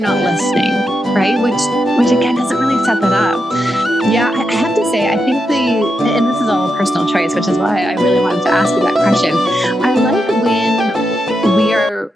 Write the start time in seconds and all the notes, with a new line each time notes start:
0.05 G2 D3 G3 B3 D4 G4 G5
0.23 G3 B3 D4 G4
0.40 G3 B3 D4 G4 B5
0.53 G2 D3 G3 B3 D4 G4 G5
0.72 G3 B3 D4 G4
0.87 D4 G4 C#6
0.91 G3 B3
1.04 G2 D3 G3 B3 D4 G4 B5
1.21 G3 B3 D4 G4 G5
1.36 G3 B3 D4 G4 A5
1.51 G2 D3 G3 B3 D4 G4 B5
1.70 G3 B3 D4 G4
1.86 G3 B3 D4 G4 A5
2.01 E2 B2 E3 G3 B3 B5
2.05 E4
2.20 E3 G3 B3 E4
2.36 E3 G3 B3 E4 D6
2.51 E2 B2 E3 G3 B3 E4 E6
2.69 E3 G3 B3 E4
2.85 G3 B3 E4 F#6
2.89 E3
3.01 E2 B2 E3 G3 B3 E4 E6
3.19 E3 G3 B3 E4
3.34 E3 G3 B3 E4 D6
3.50 E2 B2 E3 G3 B3 E4 E6
3.65 E3 E6
3.70 G3 B3 E4 E6
3.85 G3 B3 E4 F#6
3.90 E3
4.01 A2 E3 A3 C#4 E4 A5
4.19 A3 C#4 E4
4.33 E3 A3 C#4 C#6
4.38 E4
4.49 A3 C#4 E4 A5
4.53 A2 E3
4.69 E3 A3 C#4 E4
4.82 E4 B5
4.86 A3 C#4
4.98 A2 E3 A3 C#4 A5
5.02 E4
5.15 C#4 E4 F#5
5.21 A3
5.32 E3 A3 C#4 A5
5.36 E4
5.48 A2 E3 A3 C#4 E4 B5
5.67 E3 A3 C#4 E4 A5
5.82 C#4 E4 C#6
5.86 A3
5.98 D3 A3 D4 F#4 D6
6.16 A3 D4 F#4
6.32 D3 A3 D4 F#4
6.48 D3 A3 D4 F#4
6.66 D3 A3 D4 F#4
6.82 A3 D4 F#4
6.99 D3 A3 D4 F#4
7.16 A3 D4 F#4
7.33 D3 A3 D4 F#4
7.48 D3 A3 D4 F#4
7.66 D3 A3 D4 F#4
7.82 A3 D4 F#4
7.97 B2 F#3 B3 D4 F#4 B4 B5
8.16 B3 D4 F#4
8.30 F#3 B3 D5 D6
8.34 D4 F#4
8.46 F#3 B3 D4 F#4 E5 E6
8.50 B2
8.65 F#3 B3 D4 D5 D6
8.69 F#4
8.81 D4 F#4 D5 D6
8.86 B3
8.96 B2 F#3 E5 E6
9.00 B3 D4 F#4
9.13 F#4 D5 D6
9.17 B3 D4
9.29 F#3 B3 D5 D6
9.33 D4 F#4 D5
9.46 B2 F#3 B3 D4 F#4 C#5 C#6
9.63 F#3 B3 D4 B4 B5
9.68 F#4
9.79 D4 F#4 B4 B5
9.83 B3
9.95 A2 E3 A3 C#4 A4 A5
10.12 A3 C#4 G4 A4 G5
10.28 E3 A3 C#4 A4 A5
10.33 A4
10.44 A2 E3 A3 C#4 A4 A5
10.64 E3 A3 C#4 A4
10.77 C#4 G4 A4 G5
10.82 A3
10.94 A2 E3 A3 C#4 A4 A5
11.11 C#4 A4
11.15 A3
11.26 E3 A3 C#4 A4 B4 B5
11.43 A2 E3 A3 C#4 A4 C#5 C#6
11.59 E3 A3 C#4
11.63 A4
11.76 A3 C#4 A4